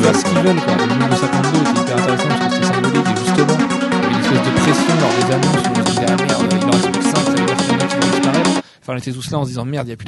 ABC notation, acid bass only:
X:1
M:4/4
L:1/16
Q:1/4=139
K:F#
V:1 name="Acid bass" clef=bass
F, =G =G, A, F, z F, G G, A, F, z F, G G, A, | F, z F, =G =G, A, F, z F, G G, A, F, z F, G | =G, A, F, z F, =G G, A, F, z F, G G, A, F, z | F, z F, =G =G, A, F, z F, G G, A, F, z F, G |
=G, A, F, z F, =G G, A, F, z F, G G, A, F, z |]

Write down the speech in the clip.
faire veulent. ce quoi. qu'ils veulent quoi et le nombre de 52 était hyper intéressant parce que c'était symbolique et justement il y avait une espèce de pression lors des annonces où on se disait ah merde il en reste plus que 5 ça veut dire qu'il y en a qui vont disparaître enfin on était tous là en se disant merde il y a plus